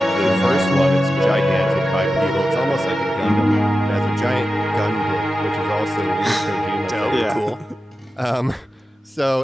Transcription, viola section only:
0.00 0.67 E3 soft
0.00 0.67 A#4 soft
0.70 2.14 E3 soft
0.70 2.14 C#5 soft
2.16 3.21 E3 soft
2.16 3.22 A#4 soft
3.24 7.17 D#3 soft
3.24 7.17 A#4 soft

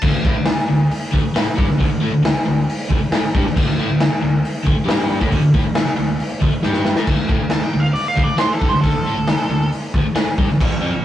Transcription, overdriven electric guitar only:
0.02 0.13 D3 medium
0.02 0.13 A3 loud
0.15 0.25 D3 medium
0.15 0.24 A3 medium
0.25 0.35 A3 medium
0.25 0.36 E4 loud
0.36 0.45 D3 medium
0.36 0.45 A3 medium
0.46 0.56 D3 medium
0.46 0.58 A3 medium
0.57 muted overdriven electric guitar stroke medium
0.68 0.86 D3 medium
0.68 0.86 A3 medium
1.11 1.23 D3 medium
1.11 1.23 A3 loud
1.24 muted overdriven electric guitar stroke medium
1.35 1.45 A3 loud
1.35 1.46 E4 medium
1.46 muted overdriven electric guitar stroke medium
1.56 1.67 G3 medium
1.56 1.67 D4 loud
1.68 1.77 D3 medium
1.68 1.77 A3 medium
1.78 1.89 D3 medium
1.78 1.88 A3 medium
1.90 2.01 D3 medium
1.90 1.99 A3 medium
2.00 2.10 A3 loud
2.00 2.12 E4 loud
2.11 2.22 D3 medium
2.11 2.22 A3 medium
2.23 2.34 D3 medium
2.23 2.35 A3 medium
2.35 muted overdriven electric guitar stroke medium
2.46 2.64 D3 medium
2.46 2.64 A3 medium
2.90 3.00 D3 medium
2.90 3.01 A3 loud
3.03 muted overdriven electric guitar stroke medium
3.14 3.23 A3 medium
3.14 3.23 E4 loud
3.25 muted overdriven electric guitar stroke medium
3.35 3.45 G3 medium
3.35 3.46 D4 medium
3.47 3.55 D3 medium
3.47 3.57 A3 medium
3.56 3.67 D3 loud
3.56 3.68 A3 loud
3.70 3.80 D3 medium
3.70 3.78 A3 medium
3.79 3.89 A3 loud
3.79 3.90 E4 loud
3.89 3.99 D3 medium
3.89 3.99 A3 medium
4.00 4.09 D3 medium
4.00 4.12 A3 medium
4.10 muted overdriven electric guitar stroke medium
4.22 4.40 D3 medium
4.22 4.40 A3 medium
4.63 4.75 D3 loud
4.63 4.76 A3 loud
4.77 muted overdriven electric guitar stroke medium
4.84 5.19 G3 medium
4.84 5.19 D4 medium
4.84 5.20 G4 loud
5.19 5.30 A3 medium
5.19 5.31 E4 loud
5.30 5.41 D3 medium
5.30 5.42 A3 loud
5.43 5.54 D3 medium
5.43 5.53 A3 medium
5.54 5.64 A3 loud
5.54 5.65 E4 loud
5.64 5.75 D3 medium
5.64 5.75 A3 medium
5.76 5.86 D3 medium
5.76 5.87 A3 medium
5.87 muted overdriven electric guitar stroke medium
5.97 6.15 D3 medium
5.97 6.16 A3 medium
6.41 6.50 D3 loud
6.41 6.53 A3 loud
6.52 muted overdriven electric guitar stroke medium
6.64 6.96 G3 medium
6.64 6.96 D4 medium
6.64 6.97 G4 loud
6.97 7.07 A3 medium
6.97 7.08 E4 loud
7.06 7.16 D3 loud
7.06 7.17 A3 loud
7.17 7.30 D3 medium
7.17 7.27 A3 medium
7.28 7.40 A3 medium
7.28 7.40 E4 loud
7.40 7.49 D3 medium
7.40 7.50 A3 medium
7.51 7.61 D3 medium
7.51 7.63 A3 medium
7.62 muted overdriven electric guitar stroke medium
7.74 7.92 D3 medium
7.74 7.92 A3 medium
8.16 8.26 D3 medium
8.16 8.28 A3 loud
8.27 muted overdriven electric guitar stroke medium
8.37 8.49 A3 medium
8.37 8.50 E4 medium
8.50 muted overdriven electric guitar stroke medium
8.62 8.73 G3 medium
8.62 8.73 D4 loud
8.73 8.81 D3 medium
8.73 8.83 A3 medium
8.82 8.94 D3 medium
8.82 8.94 A3 loud
8.95 9.07 D3 medium
8.95 9.05 A3 medium
9.07 9.17 A3 medium
9.07 9.18 E4 loud
9.18 9.29 D3 medium
9.18 9.29 A3 medium
9.31 9.41 D3 medium
9.31 9.41 A3 medium
9.42 muted overdriven electric guitar stroke medium
9.51 9.69 D3 medium
9.51 9.69 A3 medium
9.96 10.06 D3 loud
9.96 10.06 A3 loud
10.07 muted overdriven electric guitar stroke medium
10.15 10.26 A3 medium
10.15 10.27 E4 loud
10.29 muted overdriven electric guitar stroke medium
10.39 10.49 G3 medium
10.39 10.50 D4 loud
10.49 10.60 D3 medium
10.49 10.61 A3 medium
10.60 10.71 A#2 loud
10.60 10.70 F3 loud
10.71 10.80 A#2 medium
10.71 10.80 F3 medium
10.81 10.92 F3 loud
10.81 10.92 C4 loud
10.94 11.04 A#2 medium
10.94 11.05 F3 medium

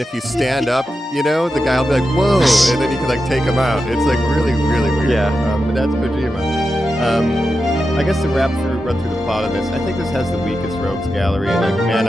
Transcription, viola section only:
0.00 0.11 F3 medium
0.00 0.11 D#4 medium
0.88 1.33 F3 medium
0.88 1.33 D4 medium
1.49 1.63 D#3 medium
1.49 1.63 D#4 medium
1.64 1.79 F3 soft
1.64 1.79 C4 soft
1.78 1.94 D#3 soft
1.78 1.93 D#4 soft
1.93 2.09 F3 soft
1.93 2.09 C4 soft
2.09 2.23 D#3 soft
2.09 2.23 D#4 soft
2.24 2.39 F3 soft
2.24 2.40 C4 soft
2.40 2.55 D#3 soft
2.40 2.55 D#4 medium
2.56 2.70 F3 soft
2.56 2.71 C4 soft
2.71 2.85 D#3 soft
2.71 2.85 D#4 medium
2.86 3.01 F3 soft
2.86 3.01 C4 soft
3.01 3.16 D#3 soft
3.01 3.16 D#4 soft
3.16 3.31 F3 soft
3.16 3.31 C4 soft
3.31 3.45 D#3 soft
3.31 3.45 D#4 soft
3.47 3.62 F3 soft
3.47 3.62 C4 soft
3.62 3.77 D#3 soft
3.62 3.77 D#4 soft
3.77 3.92 F3 soft
3.77 3.93 C4 soft
3.92 4.07 D3 medium
3.92 4.07 D4 medium
4.08 4.23 F3 soft
4.08 4.23 A#3 medium
4.24 4.39 D3 soft
4.24 4.39 D4 soft
4.38 4.54 F3 soft
4.38 4.54 A#3 soft
4.54 4.68 D3 medium
4.54 4.68 D4 soft
4.69 4.85 F3 soft
4.69 4.85 A#3 soft
4.84 5.00 D3 soft
4.84 5.00 D4 medium
5.00 5.15 F3 soft
5.00 5.15 A#3 soft
5.16 5.30 D3 medium
5.16 5.30 D4 medium
5.30 5.46 F3 soft
5.30 5.46 A#3 soft
5.46 5.62 D3 soft
5.46 5.62 D4 soft
5.61 5.77 F3 soft
5.61 5.77 A#3 soft
5.77 5.91 D3 soft
5.77 5.91 D4 soft
5.93 6.08 F3 soft
5.93 6.08 A#3 soft
6.08 6.23 D3 soft
6.08 6.23 D4 soft
6.24 6.39 F3 soft
6.24 6.38 A#3 soft
6.39 6.96 G3 medium
6.39 6.96 A#3 medium
6.99 7.60 G3 medium
6.99 7.60 A#3 medium
7.61 8.87 G3 medium
7.61 8.90 C4 medium
8.89 10.18 F3 soft
8.89 10.17 A#3 medium
10.19 11.24 F3 soft
10.19 11.26 A3 medium
11.47 12.05 A#4 medium

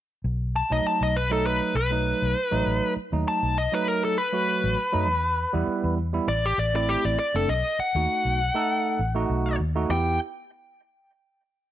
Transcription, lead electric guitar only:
0.56 0.71 A5 medium
0.72 0.85 D#5 medium
0.87 1.02 A5 medium
1.03 1.15 D#5 medium
1.16 1.32 B4 medium
1.32 1.45 A4 medium
1.46 1.75 B4 medium
1.77 2.93 B4 medium
3.28 3.56 A5 medium
3.58 3.73 D#5 medium
3.74 3.88 B4 medium
3.88 4.03 A#4 medium
4.05 4.18 A4 medium
4.18 5.94 B4 medium
6.28 6.44 D5 loud
6.46 6.58 G4 medium
6.59 6.74 D5 medium
6.76 6.88 D5 medium
6.89 7.04 G4 medium
7.05 7.18 D5 medium
7.19 7.35 D5 medium
7.36 7.48 A4 medium
7.49 7.78 D#5 medium
7.80 9.56 F#5 medium
9.91 10.18 G5 medium

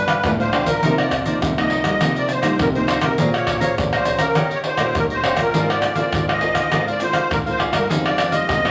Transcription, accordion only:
0.00 0.24 B4 medium
0.26 0.32 B4 loud
0.40 0.70 C5 medium
0.67 0.95 A#4 medium
0.99 1.25 D5 medium
1.26 1.40 D5 medium
1.59 1.84 D#5 medium
1.86 2.16 D#5 medium
2.18 2.32 D5 medium
2.31 2.58 C5 medium
2.61 2.67 A#4 medium
2.76 3.06 C5 medium
3.03 3.16 A#4 medium
3.35 3.60 C#5 medium
3.61 3.75 C#5 medium
3.94 4.21 C5 medium
4.20 4.49 A#4 medium
4.54 4.60 C#5 medium
4.67 4.97 C5 medium
4.99 5.05 A#4 medium
5.14 5.43 C5 medium
5.42 5.68 A#4 medium
5.73 5.97 D5 medium
5.98 6.26 D5 medium
6.32 6.57 D#5 medium
6.58 6.86 D#5 medium
6.90 7.03 D5 medium
7.02 7.32 C5 medium
7.32 7.39 A#4 medium
7.50 7.62 C5 medium
7.75 7.88 A#4 medium
8.05 8.36 D5 medium
8.32 8.70 D#5 medium

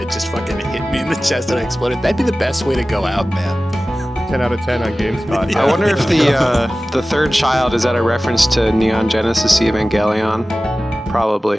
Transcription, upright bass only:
0.00 0.45 E2 loud
0.50 0.89 C#2 medium
0.92 1.57 F#2 medium
1.62 2.02 B1 medium
2.05 2.70 E2 medium
2.75 3.14 C#2 medium
3.17 3.82 F#2 loud
3.87 4.14 B1 medium
4.15 4.29 D#2 medium
4.29 4.94 E2 medium
5.00 5.39 C#2 medium
5.42 6.07 F#2 loud
6.13 6.39 B1 medium
6.41 6.54 D#2 medium
6.55 7.20 E2 medium
7.25 7.65 C#2 medium
7.67 8.33 F#2 medium
8.38 8.64 B1 medium
8.66 8.79 D#2 medium
8.80 9.45 E2 medium
9.51 9.90 C#2 medium
9.93 10.58 F#2 medium
10.63 10.90 B1 medium
10.92 11.05 D#2 medium
11.06 11.22 E2 loud

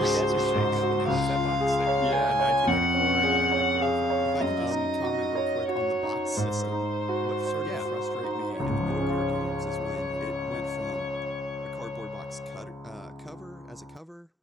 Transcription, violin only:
0.00 1.08 C5 medium
1.08 2.14 F5 medium
2.12 2.69 G#5 medium
2.67 3.84 F#5 medium
3.82 4.43 F5 medium
4.41 5.68 D#5 soft
5.69 6.38 C#5 soft
6.37 8.58 C5 soft
8.59 12.50 C#5 soft

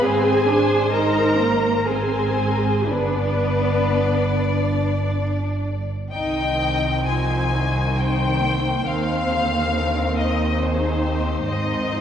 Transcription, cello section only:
0.03 0.46 C4 medium
0.47 0.93 D4 medium
0.93 1.38 D#4 medium
1.39 1.86 A#3 medium
1.86 2.89 C4 medium
2.89 5.57 D4 medium
6.12 8.83 C2 medium
8.86 11.43 D#2 medium
11.46 12.01 G#2 medium

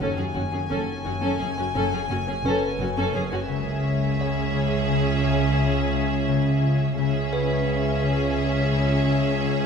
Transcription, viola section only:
0.01 0.17 C#4 medium
0.18 0.25 C#4 soft
0.36 0.43 C#4 soft
0.53 0.60 C#4 soft
0.70 0.86 C#4 soft
1.05 1.12 C#4 soft
1.22 1.39 C#4 medium
1.40 1.47 C#4 soft
1.58 1.65 C#4 soft
1.75 1.91 C#4 medium
1.93 2.00 C#4 medium
2.10 2.17 C#4 medium
2.27 2.34 C#4 soft
2.45 2.61 C#4 medium
2.80 2.87 C#4 soft
2.97 3.13 C#4 medium
3.14 3.21 C#4 medium
3.32 3.39 C#4 medium
3.49 6.94 C#4 medium
6.98 9.65 C#4 medium

